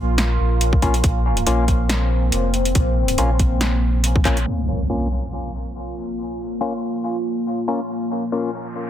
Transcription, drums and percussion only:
0.18 snare loud
0.18 closed hi-hat medium
0.61 closed hi-hat medium
0.73 kick medium
0.82 kick medium
0.82 closed hi-hat medium
0.94 closed hi-hat medium
1.04 kick loud
1.04 closed hi-hat medium
1.37 closed hi-hat medium
1.47 closed hi-hat medium
1.68 kick medium
1.68 closed hi-hat soft
1.89 snare loud
1.89 closed hi-hat medium
2.32 closed hi-hat medium
2.54 closed hi-hat soft
2.65 closed hi-hat medium
2.75 kick loud
2.75 closed hi-hat medium
3.08 closed hi-hat medium
3.18 closed hi-hat medium
3.39 kick medium
3.39 closed hi-hat medium
3.61 snare loud
3.61 closed hi-hat medium
4.04 closed hi-hat medium
4.16 kick loud
4.25 kick medium
4.25 clap medium
4.25 closed hi-hat medium
4.37 closed hi-hat medium
4.47 crash medium

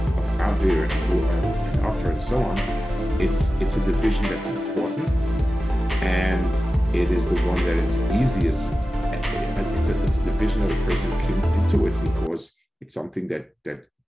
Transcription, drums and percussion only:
0.07 kick loud
0.07 closed hi-hat medium
0.28 closed hi-hat medium
0.49 closed hi-hat medium
0.70 clap medium
0.70 closed hi-hat medium
0.91 clap loud
0.91 closed hi-hat medium
1.11 closed hi-hat medium
1.32 closed hi-hat medium
1.53 closed hi-hat medium
1.53 open hi-hat medium
1.60 closed hi-hat medium
1.74 kick loud
1.74 closed hi-hat medium
1.95 closed hi-hat medium
2.06 kick medium
2.16 closed hi-hat medium
2.36 closed hi-hat medium
2.57 clap loud
2.57 closed hi-hat medium
2.78 closed hi-hat medium
2.99 closed hi-hat medium
3.20 closed hi-hat medium
3.20 open hi-hat loud
3.27 closed hi-hat medium
3.40 kick loud
3.40 closed hi-hat medium
3.61 closed hi-hat medium
3.82 closed hi-hat medium
4.03 clap medium
4.03 closed hi-hat medium
4.24 clap loud
4.24 closed hi-hat medium
4.45 closed hi-hat medium
4.66 closed hi-hat medium
4.86 closed hi-hat medium
4.86 open hi-hat loud
4.93 closed hi-hat medium
5.07 kick loud
5.07 closed hi-hat medium
5.28 closed hi-hat medium
5.39 kick medium
5.49 closed hi-hat medium
5.70 closed hi-hat medium
5.91 clap loud
5.91 closed hi-hat medium
6.12 closed hi-hat medium
6.32 closed hi-hat medium
6.53 closed hi-hat medium
6.53 open hi-hat medium
6.60 closed hi-hat medium
6.74 kick loud
6.74 closed hi-hat medium
6.95 closed hi-hat medium
7.16 closed hi-hat medium
7.37 clap medium
7.37 closed hi-hat medium
7.57 clap loud
7.57 closed hi-hat medium
7.78 closed hi-hat medium
7.99 closed hi-hat medium
8.20 closed hi-hat medium
8.20 open hi-hat medium
8.27 closed hi-hat medium
8.40 kick loud
8.40 closed hi-hat medium
8.61 closed hi-hat medium
8.72 kick medium
8.82 closed hi-hat medium
9.03 closed hi-hat medium
9.24 clap loud
9.24 closed hi-hat medium
9.45 closed hi-hat medium
9.66 closed hi-hat medium
9.86 closed hi-hat medium
9.86 open hi-hat medium
9.93 closed hi-hat medium
10.07 kick loud
10.07 closed hi-hat medium
10.28 closed hi-hat medium
10.49 closed hi-hat medium
10.70 clap medium
10.70 closed hi-hat medium
10.91 clap loud
10.91 closed hi-hat medium
11.11 closed hi-hat medium
11.32 closed hi-hat medium
11.53 closed hi-hat medium
11.53 open hi-hat medium
11.60 closed hi-hat medium
11.74 kick loud
11.74 closed hi-hat medium
11.95 closed hi-hat medium
12.06 kick medium
12.16 closed hi-hat medium

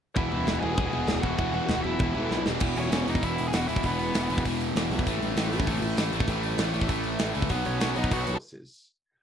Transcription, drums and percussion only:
0.16 kick loud
0.16 floor tom medium
0.32 floor tom medium
0.47 snare loud
0.47 floor tom medium
0.63 floor tom medium
0.77 kick loud
0.77 floor tom medium
0.93 floor tom medium
1.08 snare loud
1.08 floor tom medium
1.23 kick medium
1.23 floor tom medium
1.38 kick medium
1.38 floor tom medium
1.54 floor tom medium
1.69 snare loud
1.69 floor tom medium
1.84 floor tom medium
1.99 kick loud
1.99 floor tom medium
2.15 floor tom medium
2.31 snare medium
2.46 snare medium
2.60 kick loud
2.60 crash medium
2.76 open hi-hat medium
2.92 snare loud
2.92 open hi-hat medium
3.08 open hi-hat medium
3.15 kick medium
3.23 kick medium
3.23 open hi-hat medium
3.38 open hi-hat medium
3.53 snare loud
3.53 open hi-hat medium
3.69 open hi-hat medium
3.76 kick medium
3.83 kick medium
3.83 open hi-hat medium
3.99 open hi-hat medium
4.14 snare loud
4.14 open hi-hat medium
4.30 open hi-hat medium
4.38 kick medium
4.45 kick medium
4.45 open hi-hat medium
4.61 open hi-hat soft
4.76 snare loud
4.76 open hi-hat medium
4.91 open hi-hat soft
4.99 kick medium
5.07 kick medium
5.07 open hi-hat medium
5.22 open hi-hat soft
5.37 snare loud
5.37 open hi-hat medium
5.53 open hi-hat medium
5.60 kick medium
5.67 kick medium
5.67 open hi-hat medium
5.82 open hi-hat medium
5.97 snare loud
5.97 open hi-hat medium
6.13 open hi-hat medium
6.20 kick medium
6.28 kick medium
6.28 open hi-hat medium
6.43 open hi-hat medium
6.58 snare loud
6.58 open hi-hat medium
6.74 open hi-hat medium
6.81 kick medium
6.89 kick medium
6.89 open hi-hat medium
7.04 open hi-hat soft
7.19 snare loud
7.19 open hi-hat medium
7.35 open hi-hat medium
7.42 kick medium
7.49 kick medium
7.49 open hi-hat medium
7.65 open hi-hat medium
7.81 snare loud
7.81 open hi-hat medium
7.96 open hi-hat medium
8.04 kick medium
8.11 kick medium
8.11 open hi-hat medium
8.27 open hi-hat medium

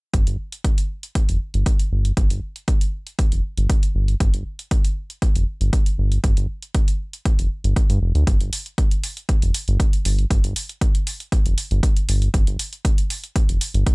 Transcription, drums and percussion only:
0.14 kick loud
0.14 closed hi-hat medium
0.27 closed hi-hat soft
0.52 closed hi-hat soft
0.64 kick loud
0.64 closed hi-hat medium
0.78 closed hi-hat soft
1.03 closed hi-hat soft
1.15 kick loud
1.15 closed hi-hat medium
1.29 closed hi-hat soft
1.54 closed hi-hat soft
1.66 kick loud
1.66 closed hi-hat medium
1.79 closed hi-hat soft
2.05 closed hi-hat soft
2.17 kick loud
2.17 closed hi-hat medium
2.30 closed hi-hat soft
2.56 closed hi-hat soft
2.68 kick loud
2.68 closed hi-hat medium
2.81 closed hi-hat soft
3.07 closed hi-hat soft
3.19 kick loud
3.19 closed hi-hat medium
3.32 closed hi-hat soft
3.57 closed hi-hat soft
3.70 kick loud
3.70 closed hi-hat medium
3.83 closed hi-hat soft
4.08 closed hi-hat soft
4.20 kick loud
4.20 closed hi-hat medium
4.34 closed hi-hat soft
4.59 closed hi-hat soft
4.71 kick loud
4.71 closed hi-hat medium
4.85 closed hi-hat soft
5.10 closed hi-hat soft
5.22 kick loud
5.22 closed hi-hat medium
5.36 closed hi-hat soft
5.61 closed hi-hat soft
5.73 kick loud
5.73 closed hi-hat medium
5.86 closed hi-hat soft
6.12 closed hi-hat soft
6.24 kick loud
6.24 closed hi-hat medium
6.37 closed hi-hat soft
6.62 closed hi-hat soft
6.75 kick loud
6.75 closed hi-hat medium
6.88 closed hi-hat soft
7.13 closed hi-hat soft
7.25 kick loud
7.25 closed hi-hat medium
7.39 closed hi-hat soft
7.64 closed hi-hat soft
7.76 kick loud
7.76 closed hi-hat medium
7.90 closed hi-hat soft
8.15 closed hi-hat soft
8.27 kick loud
8.27 closed hi-hat medium
8.41 closed hi-hat soft
8.53 open hi-hat loud
8.66 closed hi-hat soft
8.78 kick loud
8.78 closed hi-hat medium
8.91 closed hi-hat soft
9.04 open hi-hat loud
9.17 closed hi-hat soft
9.29 kick loud
9.29 closed hi-hat medium
9.42 closed hi-hat soft
9.54 open hi-hat loud
9.68 closed hi-hat soft
9.80 kick loud
9.80 closed hi-hat medium
9.93 closed hi-hat soft
10.05 open hi-hat loud
10.19 closed hi-hat soft
10.31 kick loud
10.31 closed hi-hat medium
10.44 closed hi-hat soft
10.56 open hi-hat loud
10.69 closed hi-hat soft
10.81 kick loud
10.81 closed hi-hat medium
10.95 closed hi-hat medium
11.07 open hi-hat medium
11.20 closed hi-hat soft
11.32 kick loud
11.32 closed hi-hat medium
11.46 closed hi-hat soft
11.58 open hi-hat medium
11.71 closed hi-hat soft
11.83 kick loud
11.83 closed hi-hat medium
11.97 closed hi-hat soft
12.09 open hi-hat loud
12.22 closed hi-hat soft
12.34 kick loud
12.34 closed hi-hat medium
12.47 closed hi-hat soft
12.59 open hi-hat loud
12.73 closed hi-hat soft
12.85 kick loud
12.85 closed hi-hat medium
12.98 closed hi-hat soft
13.10 open hi-hat medium
13.24 closed hi-hat soft
13.36 kick loud
13.36 closed hi-hat medium
13.49 closed hi-hat medium
13.61 open hi-hat medium
13.74 closed hi-hat soft
13.87 kick loud
13.87 closed hi-hat medium

